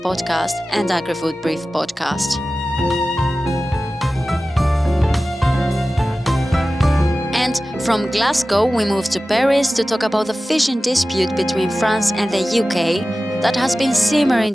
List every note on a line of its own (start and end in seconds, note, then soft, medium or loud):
0.00 0.12 A1 soft
0.00 0.12 F3 soft
0.00 0.13 F4 soft
0.00 0.12 C5 soft
0.09 0.75 A#1 soft
0.09 0.79 F5 medium
0.76 1.40 F3 soft
0.76 1.28 F3 medium
0.76 1.28 C#4 soft
0.76 1.41 F4 soft
0.76 1.79 A#4 medium
0.76 1.41 C#5 soft
1.43 1.94 F3 medium
1.43 2.08 F3 soft
1.43 1.95 C#4 medium
1.43 2.08 F4 soft
1.43 2.08 C#5 soft
2.11 2.77 C#2 medium
2.11 3.48 A#5 medium
2.78 3.29 F3 medium
2.78 3.42 F3 soft
2.78 3.29 C4 medium
2.78 3.42 F4 soft
2.78 3.42 C5 soft
3.45 3.96 F3 soft
3.45 4.11 F3 soft
3.45 3.97 C4 medium
3.45 4.11 F4 soft
3.45 4.11 C5 soft
3.45 4.14 G#5 medium
4.15 4.83 A#1 soft
4.15 4.52 G5 medium
4.50 6.26 F5 medium
4.84 5.37 G3 soft
4.84 5.51 G3 soft
4.84 5.38 C#4 medium
4.84 5.52 F4 soft
4.84 5.52 C#5 soft
5.53 6.06 G3 soft
5.53 6.22 G3 soft
5.53 6.07 C#4 soft
5.53 6.22 F4 soft
5.57 6.22 C#5 soft
6.25 6.96 C2 soft
6.25 6.98 E3 soft
6.25 6.94 G3 soft
6.25 6.95 C4 soft
6.25 6.95 E4 soft
6.25 6.95 C5 soft
6.25 6.63 G5 medium
6.62 7.75 G#5 medium
6.96 7.71 C#2 soft
6.96 7.71 F3 soft
6.96 7.69 F3 soft
6.96 7.71 C4 soft
6.96 7.69 F4 soft
6.96 7.69 C5 soft
7.71 8.49 C2 soft
7.71 8.51 A#3 soft
7.71 8.47 A#3 soft
7.71 8.49 C4 soft
7.71 8.47 G4 soft
7.71 8.48 C5 soft
7.71 8.50 E5 soft
8.50 9.30 F2 soft
8.50 9.31 G#3 soft
8.50 9.31 C4 soft
8.50 9.35 E5 soft
9.32 10.08 G#3 soft
9.32 9.71 C4 soft
9.32 10.70 C4 soft
9.32 10.08 G#4 soft
9.32 10.08 C5 soft
9.32 9.71 F5 soft
9.70 10.12 A#3 soft
9.70 10.13 A#4 soft
10.10 10.55 G#3 soft
10.10 10.91 G#3 soft
10.10 10.91 G#4 soft
10.10 10.93 C5 soft
10.10 10.92 C5 soft
10.53 10.93 A#3 soft
10.94 12.92 F2 soft
10.94 12.26 F3 soft
10.94 11.67 C4 soft
10.94 12.33 G#5 medium
11.31 11.62 G#3 soft
11.31 11.62 C5 soft
11.65 12.00 A#3 soft
11.65 11.95 F4 soft
11.65 11.95 C5 soft
11.98 12.27 G#3 soft
11.98 12.32 G#3 soft
11.98 12.28 C5 soft
12.30 12.97 G#3 soft
12.30 12.96 C4 soft
12.30 12.60 F4 soft
12.30 12.60 C5 soft
12.30 12.96 F5 medium
12.63 12.92 G#3 soft
12.63 12.93 C5 soft
12.95 14.47 G#2 soft
12.95 13.28 G3 soft
12.95 13.63 C4 soft
12.95 13.63 D#5 medium
13.29 13.64 F3 medium
13.29 13.58 G#3 soft
13.29 13.58 C5 soft
13.60 14.27 G#3 soft
13.60 14.27 A#3 soft
13.60 13.89 F4 soft
13.60 13.89 C5 soft
13.60 13.95 F5 medium
13.91 14.21 G#3 soft
13.91 14.22 C5 soft
13.91 14.27 D#5 medium
14.24 14.47 G#3 medium
14.24 14.47 A#3 soft
14.24 14.47 F4 soft
14.24 14.47 C5 soft
14.24 14.47 F5 medium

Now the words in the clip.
podcast and AgriFood Brief podcast. From Glasgow, we move to Paris to talk about the fishing dispute between France and the UK that has been simmering